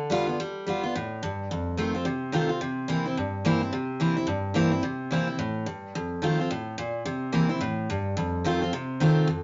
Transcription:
steel-string acoustic guitar
Already playing: D3
0.10 G3 B3 F4
0.27 B3 F4
0.40 G3
0.66 G3 B3 F4
0.83 B3 F4
0.95 A2
1.23 G2
1.51 F2
1.77 D#3 A3 C4 F4
1.94 C4 F4
2.05 C3
2.32 D#3 A3 C4 F4
2.49 C4 F4
2.61 C3
2.88 E3 A#3 C4 E4
3.05 C4 E4
3.17 G2
3.45 E3 A#3 C4 E4
3.61 C4 E4
3.73 C3
4.00 E3 A#3 C4 E4
4.16 C4 E4
4.27 G2
4.54 E3 A#3 C4 E4
4.71 C4 E4
4.83 C3
5.11 E3 A#3 C4 E4
5.27 C4 E4
5.39 A2
5.66 G2
5.95 F2
6.22 D#3 A3 C4 F4
6.40 C4 F4
6.51 A2
6.78 A#2
7.05 C3
7.32 E3 A#3 C4 E4
7.49 C4 E4
7.61 A2
7.90 G2
8.17 F2
8.44 D#3 A3 C4 F4
8.62 C4 F4
8.73 C3
9.00 D#3 A3 C4 F4
9.27 F2

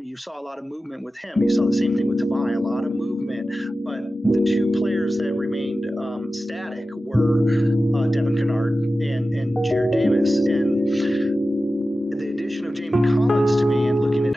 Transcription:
tine electric piano
1.36 G#3 A#3 C#4
1.41 F4 A#4
4.25 G#3 B3 D#4
4.30 F#4 A#4
7.14 A#2 G#3 C#4 D#4
7.19 E4 A#4
9.56 A#4 F#5
9.71 F#4 D#5
9.92 E4 C#5
10.04 G#3 C#4 D#4
10.09 F#4 B4
12.93 A#2 G#3 C#4 F4
13.30 G#4

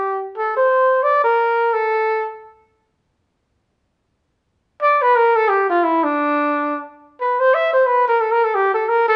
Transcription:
trumpet
Already playing: G4
0.37 A4
0.57 C5
1.03 D5
1.24 A#4
1.74 A4
4.82 D5
5.02 B4
5.16 A#4
5.36 A4
5.49 G4
5.70 F4
5.84 E4
6.03 D4
7.20 B4
7.40 C5
7.54 E5
7.73 C5
7.86 B4
8.08 A#4
8.21 A4
8.32 A#4
8.44 A4
8.55 G4
8.74 A4
8.88 A#4
9.08 A4

